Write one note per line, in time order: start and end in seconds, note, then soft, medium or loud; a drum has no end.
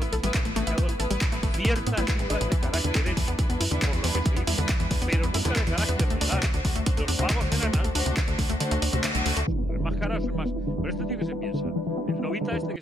0.02 0.09 A1 medium
0.02 0.06 E4 medium
0.02 closed hi-hat soft
0.12 0.20 B1 loud
0.12 0.17 A4 medium
0.12 closed hi-hat medium
0.23 0.30 A1 medium
0.23 0.26 G3 medium
0.23 0.31 A3 medium
0.23 0.31 B3 medium
0.23 0.31 E4 medium
0.23 0.31 B4 medium
0.23 closed hi-hat soft
0.34 0.38 A2 loud
0.34 0.42 A3 medium
0.34 0.42 B3 medium
0.34 0.42 E4 medium
0.34 0.42 B4 medium
0.34 kick loud
0.34 clap loud
0.34 closed hi-hat medium
0.45 0.52 A1 medium
0.45 0.48 A3 medium
0.45 0.53 A3 medium
0.45 0.53 B3 medium
0.45 0.53 E4 medium
0.45 0.53 B4 medium
0.45 closed hi-hat soft
0.56 0.63 A1 medium
0.56 0.62 A3 loud
0.56 0.71 A3 medium
0.56 0.71 B3 medium
0.56 0.71 E4 medium
0.56 0.71 B4 medium
0.56 closed hi-hat medium
0.67 0.74 A1 medium
0.67 0.71 E4 medium
0.67 closed hi-hat soft
0.78 0.80 A3 loud
0.78 0.93 A3 medium
0.78 0.93 B3 medium
0.78 0.93 E4 medium
0.78 0.93 B4 medium
0.78 kick loud
0.78 closed hi-hat medium
0.89 0.96 A1 medium
0.89 0.93 E4 medium
0.89 closed hi-hat soft
0.99 1.07 A1 medium
0.99 1.07 A3 medium
0.99 1.07 B3 medium
0.99 1.07 E4 medium
0.99 1.04 A4 medium
0.99 1.07 B4 medium
0.99 closed hi-hat medium
1.10 1.17 A1 medium
1.10 1.13 G3 medium
1.10 1.26 A3 medium
1.10 1.26 B3 medium
1.10 1.26 E4 medium
1.10 1.26 B4 medium
1.10 closed hi-hat soft
1.21 1.25 A2 loud
1.21 kick loud
1.21 clap loud
1.21 closed hi-hat medium
1.32 1.39 A1 medium
1.32 1.35 A3 medium
1.32 1.40 A3 medium
1.32 1.40 B3 medium
1.32 1.40 E4 medium
1.32 1.40 B4 medium
1.32 closed hi-hat soft
1.43 1.50 A1 medium
1.43 1.58 A3 medium
1.43 1.49 A3 loud
1.43 1.58 B3 medium
1.43 1.58 E4 medium
1.43 1.58 B4 medium
1.43 kick medium
1.43 closed hi-hat medium
1.54 1.61 A1 medium
1.54 1.58 E4 medium
1.54 closed hi-hat soft
1.65 1.67 A3 loud
1.65 1.80 A3 medium
1.65 1.80 B3 medium
1.65 1.80 E4 medium
1.65 1.80 B4 medium
1.65 kick loud
1.65 closed hi-hat medium
1.76 1.83 A1 medium
1.76 1.80 E4 medium
1.76 closed hi-hat soft
1.86 1.94 A2 medium
1.86 1.91 B3 medium
1.86 closed hi-hat medium
1.97 2.04 A1 medium
1.97 2.05 A3 medium
1.97 2.05 B3 medium
1.97 2.04 E4 medium
1.97 2.05 E4 medium
1.97 2.05 B4 medium
1.97 closed hi-hat soft
2.08 2.16 A3 medium
2.08 2.16 B3 medium
2.08 2.12 E4 loud
2.08 2.16 E4 medium
2.08 2.16 B4 medium
2.08 kick loud
2.08 clap loud
2.08 closed hi-hat medium
2.19 2.26 A1 medium
2.19 2.23 A2 medium
2.19 2.27 A3 medium
2.19 2.27 B3 medium
2.19 2.27 E4 medium
2.19 2.27 B4 medium
2.19 closed hi-hat soft
2.30 2.37 A1 medium
2.30 2.45 A3 medium
2.30 2.45 B3 medium
2.30 2.36 D4 medium
2.30 2.45 E4 medium
2.30 2.45 B4 medium
2.30 closed hi-hat medium
2.41 2.48 A1 medium
2.41 2.43 A2 medium
2.41 closed hi-hat soft
2.52 2.54 E3 loud
2.52 2.67 G3 medium
2.52 2.67 D4 medium
2.52 2.67 E4 medium
2.52 2.67 B4 medium
2.52 kick loud
2.52 closed hi-hat medium
2.62 2.70 E2 medium
2.62 2.67 B3 medium
2.62 closed hi-hat soft
2.73 2.80 E2 medium
2.73 2.81 G3 medium
2.73 2.81 D4 medium
2.73 2.81 E4 medium
2.73 2.78 E4 medium
2.73 2.81 B4 medium
2.73 open hi-hat loud
2.84 2.91 E2 medium
2.84 2.87 D3 medium
2.84 3.00 G3 medium
2.84 3.00 D4 medium
2.84 2.99 E4 medium
2.84 2.99 B4 medium
2.84 closed hi-hat soft
2.95 2.99 E2 loud
2.95 kick loud
2.95 clap loud
2.95 closed hi-hat medium
3.06 3.13 E2 medium
3.06 3.08 E3 medium
3.06 3.14 G3 medium
3.06 3.14 D4 medium
3.06 3.14 E4 medium
3.06 3.14 B4 medium
3.06 closed hi-hat soft
3.17 3.24 E2 medium
3.17 3.23 E3 medium
3.17 3.32 G3 medium
3.17 3.32 D4 medium
3.17 3.32 E4 medium
3.17 3.32 B4 medium
3.17 kick medium
3.17 open hi-hat loud
3.28 3.35 E2 medium
3.28 3.32 B3 medium
3.28 closed hi-hat soft
3.39 3.41 E3 loud
3.39 3.54 G3 medium
3.39 3.54 D4 medium
3.39 3.54 E4 medium
3.39 3.54 B4 medium
3.39 kick loud
3.39 closed hi-hat medium
3.49 3.57 E2 medium
3.49 3.54 B3 medium
3.49 closed hi-hat soft
3.60 3.67 F#2 loud
3.60 3.64 E4 medium
3.60 open hi-hat medium
3.71 3.78 E2 medium
3.71 3.74 D3 medium
3.71 3.79 G3 medium
3.71 3.79 D4 medium
3.71 3.79 E4 medium
3.71 3.79 B4 medium
3.71 closed hi-hat soft
3.82 3.86 E2 loud
3.82 3.90 G3 medium
3.82 3.90 D4 medium
3.82 3.90 E4 medium
3.82 3.90 B4 medium
3.82 kick loud
3.82 clap loud
3.82 closed hi-hat medium
3.93 4.00 E2 medium
3.93 3.95 E3 medium
3.93 4.01 G3 medium
3.93 4.01 D4 medium
3.93 4.01 E4 medium
3.93 4.01 B4 medium
3.93 closed hi-hat soft
4.04 4.11 E2 loud
4.04 4.10 E3 medium
4.04 4.19 G3 medium
4.04 4.19 D4 medium
4.04 4.19 E4 medium
4.04 4.19 B4 medium
4.04 open hi-hat loud
4.15 4.22 E2 medium
4.15 4.19 B3 medium
4.15 closed hi-hat soft
4.26 4.28 E3 loud
4.26 4.41 G3 medium
4.26 4.41 D4 medium
4.26 4.41 E4 medium
4.26 4.41 B4 medium
4.26 kick loud
4.26 closed hi-hat medium
4.36 4.44 E2 medium
4.36 4.41 B3 medium
4.36 closed hi-hat soft
4.47 4.54 E2 medium
4.47 4.55 G3 medium
4.47 4.55 D4 medium
4.47 4.51 E4 medium
4.47 4.55 E4 medium
4.47 4.55 B4 medium
4.47 open hi-hat loud
4.58 4.65 E2 medium
4.58 4.61 D3 medium
4.58 4.74 G3 medium
4.58 4.74 D4 medium
4.58 4.74 E4 medium
4.58 4.74 B4 medium
4.58 closed hi-hat soft
4.69 4.73 E2 loud
4.69 kick loud
4.69 clap loud
4.69 closed hi-hat medium
4.80 4.87 E2 medium
4.80 4.82 E3 medium
4.80 4.88 G3 medium
4.80 4.88 D4 medium
4.80 4.88 E4 medium
4.80 4.88 B4 medium
4.80 closed hi-hat soft
4.91 4.98 E2 loud
4.91 4.97 E3 medium
4.91 5.06 G3 medium
4.91 5.06 D4 medium
4.91 5.06 E4 medium
4.91 5.06 B4 medium
4.91 kick medium
4.91 open hi-hat loud
5.02 5.09 E2 medium
5.02 5.06 B3 medium
5.02 closed hi-hat soft
5.12 5.15 E3 loud
5.12 5.28 G3 medium
5.12 5.28 D4 medium
5.12 5.28 E4 medium
5.12 5.28 B4 medium
5.12 kick loud
5.12 closed hi-hat medium
5.23 5.30 E2 medium
5.23 5.28 B3 medium
5.23 closed hi-hat soft
5.34 5.41 F#2 medium
5.34 5.38 E4 medium
5.34 open hi-hat medium
5.45 5.52 E2 medium
5.45 5.48 D3 medium
5.45 5.53 G3 medium
5.45 5.53 D4 medium
5.45 5.53 E4 medium
5.45 5.53 B4 medium
5.45 closed hi-hat soft
5.56 5.60 E2 loud
5.56 5.64 G3 medium
5.56 5.64 D4 medium
5.56 5.64 E4 medium
5.56 5.64 B4 medium
5.56 kick loud
5.56 clap loud
5.56 closed hi-hat medium
5.67 5.74 E2 medium
5.67 5.69 E3 medium
5.67 5.75 G3 medium
5.67 5.75 D4 medium
5.67 5.75 E4 medium
5.67 5.75 B4 medium
5.67 closed hi-hat soft
5.78 5.85 E2 loud
5.78 5.84 E3 medium
5.78 5.93 G3 medium
5.78 5.93 D4 medium
5.78 5.93 E4 medium
5.78 5.93 B4 medium
5.78 open hi-hat medium
5.89 5.96 E2 medium
5.89 5.93 B3 medium
5.89 closed hi-hat medium
5.99 6.02 D3 loud
5.99 6.15 A3 medium
5.99 6.15 D4 medium
5.99 6.15 F#4 medium
5.99 6.15 C5 medium
5.99 kick loud
5.99 closed hi-hat medium
6.10 6.17 D2 medium
6.10 6.14 A3 medium
6.10 closed hi-hat medium
6.21 6.28 D2 loud
6.21 6.29 A3 medium
6.21 6.29 D4 medium
6.21 6.25 D4 medium
6.21 6.29 F#4 medium
6.21 6.29 C5 medium
6.21 open hi-hat loud
6.32 6.39 D2 medium
6.32 6.35 C3 medium
6.32 6.47 A3 medium
6.32 6.47 D4 medium
6.32 6.47 F#4 medium
6.32 6.47 C5 medium
6.32 closed hi-hat medium
6.43 6.47 D2 loud
6.43 kick loud
6.43 clap loud
6.43 closed hi-hat loud
6.54 6.61 D2 medium
6.54 6.56 D3 medium
6.54 6.61 A3 medium
6.54 6.61 D4 medium
6.54 6.61 F#4 medium
6.54 6.61 C5 medium
6.54 closed hi-hat medium
6.65 6.72 D2 loud
6.65 6.71 D3 medium
6.65 6.80 A3 medium
6.65 6.80 D4 medium
6.65 6.80 F#4 medium
6.65 6.80 C5 medium
6.65 kick medium
6.65 open hi-hat loud
6.76 6.83 D2 medium
6.76 6.80 A3 medium
6.76 closed hi-hat medium
6.86 6.89 D3 loud
6.86 7.02 A3 medium
6.86 7.02 D4 medium
6.86 7.02 F#4 medium
6.86 7.02 C5 medium
6.86 kick loud
6.86 closed hi-hat medium
6.97 7.04 D2 medium
6.97 7.01 A3 medium
6.97 closed hi-hat soft
7.08 7.15 E2 loud
7.08 7.12 D4 medium
7.08 open hi-hat medium
7.19 7.26 D2 medium
7.19 7.21 C3 medium
7.19 7.27 A3 medium
7.19 7.27 D4 medium
7.19 7.27 F#4 medium
7.19 7.27 C5 medium
7.19 closed hi-hat soft
7.30 7.34 D2 loud
7.30 7.38 A3 medium
7.30 7.38 D4 medium
7.30 7.38 F#4 medium
7.30 7.38 C5 medium
7.30 kick loud
7.30 clap loud
7.30 closed hi-hat medium
7.41 7.48 D2 medium
7.41 7.43 D3 medium
7.41 7.48 A3 medium
7.41 7.48 D4 medium
7.41 7.48 F#4 medium
7.41 7.48 C5 medium
7.41 closed hi-hat medium
7.52 7.59 D2 loud
7.52 7.58 D3 medium
7.52 7.67 A3 medium
7.52 7.67 D4 medium
7.52 7.67 F#4 medium
7.52 7.67 C5 medium
7.52 open hi-hat loud
7.62 7.70 D2 medium
7.62 7.67 A3 medium
7.62 closed hi-hat medium
7.73 7.76 D3 loud
7.73 7.89 A3 medium
7.73 7.89 D4 medium
7.73 7.89 F#4 medium
7.73 7.89 C5 medium
7.73 kick loud
7.73 closed hi-hat medium
7.84 7.91 D2 medium
7.84 7.88 A3 medium
7.84 closed hi-hat medium
7.95 8.02 D2 loud
7.95 8.03 A3 medium
7.95 7.99 D4 medium
7.95 8.03 D4 medium
7.95 8.03 F#4 medium
7.95 8.03 C5 medium
7.95 open hi-hat loud
8.06 8.13 D2 medium
8.06 8.08 C3 medium
8.06 8.21 A3 medium
8.06 8.21 D4 medium
8.06 8.21 F#4 medium
8.06 8.21 C5 medium
8.06 closed hi-hat medium
8.17 8.21 D2 loud
8.17 kick loud
8.17 clap loud
8.17 closed hi-hat loud
8.28 8.35 D2 medium
8.28 8.30 D3 medium
8.28 8.35 A3 medium
8.28 8.35 D4 medium
8.28 8.35 F#4 medium
8.28 8.35 C5 medium
8.28 closed hi-hat medium
8.39 8.46 D2 loud
8.39 8.45 D3 medium
8.39 8.54 A3 medium
8.39 8.54 D4 medium
8.39 8.54 F#4 medium
8.39 8.54 C5 medium
8.39 kick medium
8.39 open hi-hat loud
8.49 8.57 D2 medium
8.49 8.54 A3 medium
8.49 closed hi-hat medium
8.60 8.63 D3 loud
8.60 8.76 A3 medium
8.60 8.76 D4 medium
8.60 8.76 F#4 medium
8.60 8.76 C5 medium
8.60 closed hi-hat medium
8.71 8.78 D2 medium
8.71 8.75 A3 medium
8.71 closed hi-hat medium
8.82 8.89 D2 loud
8.82 8.86 D4 medium
8.82 open hi-hat medium
8.93 9.00 D2 medium
8.93 8.95 C3 medium
8.93 9.01 A3 medium
8.93 9.01 D4 medium
8.93 9.01 F#4 medium
8.93 9.01 C5 medium
8.93 closed hi-hat medium
9.04 9.08 D2 loud
9.04 9.12 A3 medium
9.04 9.12 D4 medium
9.04 9.12 F#4 medium
9.04 9.12 C5 medium
9.04 clap loud
9.04 closed hi-hat medium
9.15 9.22 C2 medium
9.15 9.17 D3 medium
9.15 9.22 A3 medium
9.15 9.22 D4 medium
9.15 9.22 F#4 medium
9.15 9.22 C5 medium
9.15 closed hi-hat medium
9.26 9.33 D2 loud
9.26 9.32 D3 medium
9.26 9.41 A3 medium
9.26 9.41 D4 medium
9.26 9.41 F#4 medium
9.26 9.41 C5 medium
9.26 open hi-hat loud
9.36 9.44 D2 medium
9.36 9.41 A3 medium
9.36 closed hi-hat medium
9.47 9.50 E3 medium
9.47 9.63 G3 medium
9.47 9.63 D4 medium
9.47 9.63 E4 medium
9.47 9.63 B4 medium
9.47 impact medium
9.58 9.62 B3 medium
9.69 9.77 G3 medium
9.69 9.77 D4 medium
9.69 9.77 E4 medium
9.69 9.73 E4 medium
9.69 9.77 B4 medium
9.80 9.82 D3 medium
9.80 9.95 G3 medium
9.80 9.95 D4 medium
9.80 9.95 E4 medium
9.80 9.95 B4 medium
9.91 9.95 E2 medium
10.02 10.04 E3 medium
10.02 10.09 G3 medium
10.02 10.09 D4 medium
10.02 10.09 E4 medium
10.02 10.09 B4 medium
10.13 10.19 E3 medium
10.13 10.28 G3 medium
10.13 10.28 D4 medium
10.13 10.28 E4 medium
10.13 10.28 B4 medium
10.23 10.28 B3 medium
10.34 10.37 E3 medium
10.34 10.49 G3 medium
10.34 10.49 D4 medium
10.34 10.49 E4 medium
10.34 10.49 B4 medium
10.45 10.49 B3 medium
10.56 10.60 E4 medium
10.67 10.69 D3 medium
10.67 10.74 G3 medium
10.67 10.74 D4 medium
10.67 10.74 E4 medium
10.67 10.74 B4 medium
10.78 10.82 E2 medium
10.78 10.85 G3 medium
10.78 10.85 D4 medium
10.78 10.85 E4 medium
10.78 10.85 B4 medium
10.89 10.91 E3 medium
10.89 10.96 G3 medium
10.89 10.96 D4 medium
10.89 10.96 E4 medium
10.89 10.96 B4 medium
10.99 11.06 E3 medium
10.99 11.15 G3 medium
10.99 11.15 D4 medium
10.99 11.15 E4 medium
10.99 11.15 B4 medium
11.10 11.15 B3 medium
11.21 11.24 E3 medium
11.21 11.37 G3 medium
11.21 11.37 D4 medium
11.21 11.37 E4 medium
11.21 11.37 B4 medium
11.32 11.36 B3 medium
11.43 11.51 G3 medium
11.43 11.51 D4 medium
11.43 11.47 E4 medium
11.43 11.51 E4 medium
11.43 11.51 B4 medium
11.54 11.56 D3 medium
11.54 11.69 G3 medium
11.54 11.69 D4 medium
11.54 11.69 E4 medium
11.54 11.69 B4 medium
11.65 11.69 E2 loud
11.75 11.78 E3 medium
11.75 11.83 G3 medium
11.75 11.83 D4 medium
11.75 11.83 E4 medium
11.75 11.83 B4 medium
11.86 11.93 E3 medium
11.86 12.02 G3 medium
11.86 12.02 D4 medium
11.86 12.02 E4 medium
11.86 12.02 B4 medium
11.97 12.01 B3 medium
12.08 12.11 E3 loud
12.08 12.24 G3 medium
12.08 12.23 D4 medium
12.08 12.24 E4 medium
12.08 12.24 B4 medium
12.19 12.23 B3 medium
12.30 12.34 E4 medium
12.41 12.43 D3 medium
12.41 12.48 G3 medium
12.41 12.48 D4 medium
12.41 12.48 E4 medium
12.41 12.48 B4 medium
12.52 12.56 E2 loud
12.52 12.59 G3 medium
12.52 12.59 D4 medium
12.52 12.59 E4 medium
12.52 12.59 B4 medium
12.63 12.65 E3 medium
12.63 12.70 G3 medium
12.63 12.70 D4 medium
12.63 12.70 E4 medium
12.63 12.70 B4 medium